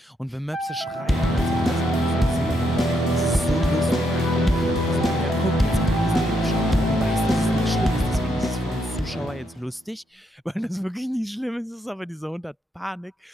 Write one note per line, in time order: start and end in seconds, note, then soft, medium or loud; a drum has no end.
0.53 0.82 G5 loud
0.81 1.08 E5 loud
1.09 1.65 E2 loud
1.09 1.35 E2 medium
1.09 1.66 B2 medium
1.09 1.64 E3 medium
1.09 5.57 E3 medium
1.09 1.68 E3 medium
1.09 1.38 G3 medium
1.09 1.37 B3 loud
1.09 7.83 E4 medium
1.09 1.36 E4 loud
1.09 7.83 G4 medium
1.09 5.57 D5 medium
1.09 1.37 E5 loud
1.09 kick loud
1.09 open hi-hat medium
1.23 kick medium
1.36 2.47 E2 medium
1.36 1.64 G3 medium
1.36 1.66 B3 medium
1.36 1.66 E4 medium
1.36 1.66 G5 loud
1.36 kick medium
1.36 open hi-hat medium
1.64 2.21 E2 medium
1.64 2.22 B2 medium
1.64 2.21 E3 medium
1.64 2.24 E3 medium
1.64 1.95 G3 medium
1.64 1.94 B3 medium
1.64 1.93 E4 medium
1.64 1.93 F#5 loud
1.64 snare loud
1.64 open hi-hat medium
1.93 2.21 G3 medium
1.93 2.22 B3 medium
1.93 2.23 E4 medium
1.93 2.46 E5 loud
1.93 open hi-hat medium
2.22 2.76 E2 medium
2.22 2.51 B2 loud
2.22 2.77 E3 medium
2.22 2.49 E3 loud
2.22 2.51 G3 loud
2.22 2.49 B3 loud
2.22 2.49 E4 loud
2.22 kick loud
2.22 open hi-hat medium
2.49 2.76 E2 medium
2.49 2.78 B2 medium
2.49 2.80 E3 medium
2.49 2.78 G3 medium
2.49 2.78 B3 medium
2.49 2.80 E4 medium
2.49 2.78 E5 loud
2.49 open hi-hat medium
2.77 3.33 E2 medium
2.77 3.31 E2 medium
2.77 3.35 B2 medium
2.77 3.33 E3 medium
2.77 3.37 E3 medium
2.77 3.08 G3 medium
2.77 3.06 B3 medium
2.77 3.05 E4 medium
2.77 3.31 D5 loud
2.77 snare loud
2.77 open hi-hat medium
3.06 3.34 G3 medium
3.06 3.34 B3 medium
3.06 3.35 E4 medium
3.06 open hi-hat medium
3.32 3.90 E2 medium
3.32 3.61 E2 loud
3.32 3.91 B2 medium
3.32 3.90 E3 loud
3.32 3.64 G3 medium
3.32 3.62 B3 medium
3.32 3.62 E4 loud
3.32 3.90 D5 loud
3.32 kick loud
3.32 open hi-hat medium
3.37 3.93 E3 loud
3.49 kick medium
3.49 snare soft
3.62 4.72 E2 medium
3.62 3.91 G3 medium
3.62 3.91 B3 medium
3.62 3.92 E4 medium
3.62 kick medium
3.62 open hi-hat medium
3.88 4.46 E2 medium
3.88 4.47 E3 medium
3.88 4.21 G3 medium
3.88 4.19 B3 medium
3.88 4.15 B4 medium
3.88 open hi-hat medium
3.92 4.47 B2 medium
3.92 4.49 E3 medium
3.92 4.19 E4 medium
3.92 snare loud
4.15 4.48 E4 medium
4.15 5.02 B4 loud
4.20 4.47 G3 medium
4.20 4.47 B3 medium
4.20 open hi-hat medium
4.47 5.03 E2 medium
4.47 4.77 B2 loud
4.47 5.03 E3 loud
4.47 4.74 E3 loud
4.47 4.77 G3 loud
4.47 4.76 B3 loud
4.47 4.75 E4 loud
4.47 kick loud
4.47 open hi-hat medium
4.76 5.02 E2 medium
4.76 5.04 B2 medium
4.76 5.05 E3 medium
4.76 5.04 G3 medium
4.76 5.04 B3 medium
4.76 5.05 E4 medium
4.76 open hi-hat medium
5.00 5.59 E2 medium
5.00 5.31 G5 loud
5.00 snare loud
5.00 open hi-hat medium
5.04 5.57 E2 medium
5.04 5.60 B2 medium
5.04 5.59 E3 medium
5.04 5.60 E3 medium
5.04 5.34 G3 medium
5.04 5.33 B3 medium
5.04 5.31 E4 medium
5.29 5.59 E4 medium
5.29 5.57 E5 loud
5.29 open hi-hat medium
5.34 5.60 G3 medium
5.34 5.60 B3 medium
5.58 5.87 A1 medium
5.58 6.17 A2 loud
5.58 6.15 A2 medium
5.58 6.15 E3 loud
5.58 7.84 A3 medium
5.58 5.89 A3 loud
5.58 5.88 C4 loud
5.58 7.84 C5 medium
5.58 5.87 E5 loud
5.58 kick loud
5.58 open hi-hat medium
5.62 6.16 E3 medium
5.62 6.18 A3 loud
5.62 5.87 E4 loud
5.74 kick medium
5.74 snare soft
5.86 6.98 A1 loud
5.86 6.16 C4 medium
5.86 6.17 E4 medium
5.86 6.16 G5 loud
5.86 kick medium
5.86 open hi-hat medium
5.90 6.16 A3 medium
6.14 6.71 A2 medium
6.14 6.72 E3 medium
6.14 6.73 E3 medium
6.14 6.45 A3 medium
6.14 6.45 C4 medium
6.14 6.44 F#5 medium
6.14 snare loud
6.14 open hi-hat medium
6.18 6.74 A3 medium
6.18 6.43 E4 medium
6.43 6.73 A3 medium
6.43 6.73 C4 medium
6.43 6.73 E4 medium
6.43 6.70 E5 medium
6.43 open hi-hat medium
6.71 7.29 A2 medium
6.71 7.27 A2 medium
6.71 7.27 E3 loud
6.71 7.03 E3 loud
6.71 7.02 A3 loud
6.71 7.01 C4 loud
6.71 7.00 E4 loud
6.71 7.03 E5 loud
6.71 kick loud
6.71 open hi-hat medium
6.75 7.00 A3 loud
7.01 7.27 A1 loud
7.01 7.29 E3 medium
7.01 7.31 A3 medium
7.01 7.28 A3 medium
7.01 7.28 C4 medium
7.01 7.29 E4 medium
7.01 7.59 G5 loud
7.01 open hi-hat medium
7.29 7.83 A1 loud
7.29 7.84 A2 medium
7.29 7.84 E3 medium
7.29 7.85 E3 medium
7.29 7.57 A3 medium
7.29 7.86 A3 medium
7.29 7.56 C4 medium
7.29 7.55 E4 medium
7.29 snare loud
7.29 open hi-hat medium
7.56 7.85 A3 medium
7.56 7.84 C4 medium
7.56 7.84 E4 medium
7.56 8.17 F#5 loud
7.56 open hi-hat medium
7.85 8.13 B1 medium
7.85 8.42 B2 medium
7.85 8.41 B2 loud
7.85 8.42 D#3 loud
7.85 8.14 F#3 loud
7.85 8.43 F#3 loud
7.85 8.13 B3 loud
7.85 8.99 B3 medium
7.85 8.44 B3 medium
7.85 8.13 D#4 loud
7.85 8.99 F#4 medium
7.85 8.12 A4 loud
7.85 8.99 A4 medium
7.85 8.99 D#5 medium
7.85 kick loud
7.85 open hi-hat medium
8.00 kick medium
8.13 8.95 B1 medium
8.13 8.39 F#3 medium
8.13 8.40 B3 medium
8.13 8.41 D#4 medium
8.13 8.41 A4 medium
8.13 8.71 D#5 medium
8.13 kick medium
8.13 open hi-hat medium
8.40 8.97 B2 medium
8.40 8.70 F#3 medium
8.40 8.98 F#3 medium
8.40 8.69 B3 medium
8.40 8.69 D#4 medium
8.40 8.68 A4 medium
8.40 snare loud
8.40 open hi-hat medium
8.45 8.99 B3 medium
8.69 8.98 F#3 medium
8.69 8.97 B3 medium
8.69 8.97 D#4 medium
8.69 8.97 A4 medium
8.69 open hi-hat medium
8.98 9.25 E2 loud
8.98 9.54 E2 medium
8.98 9.29 B2 loud
8.98 9.53 E3 loud
8.98 10.11 E3 medium
8.98 9.26 E3 loud
8.98 9.27 G3 loud
8.98 9.27 B3 loud
8.98 10.11 E4 medium
8.98 9.25 E4 loud
8.98 10.11 G4 medium
8.98 10.11 D5 medium
8.98 kick loud
8.98 open hi-hat medium
9.26 9.53 E2 loud
9.26 9.55 B2 medium
9.26 9.56 E3 medium
9.26 9.54 G3 medium
9.26 9.54 B3 medium
9.26 9.55 E4 medium
9.26 open hi-hat medium
9.55 10.08 E2 medium
9.55 10.10 E2 medium
9.55 10.11 B2 medium
9.55 10.10 E3 medium
9.55 10.11 E3 medium
9.55 9.84 G3 medium
9.55 9.83 B3 medium
9.55 9.81 E4 medium
9.55 snare loud
9.55 open hi-hat medium
9.83 10.11 G3 medium
9.83 10.10 B3 medium
9.83 10.10 E4 medium
9.83 snare medium
9.97 snare medium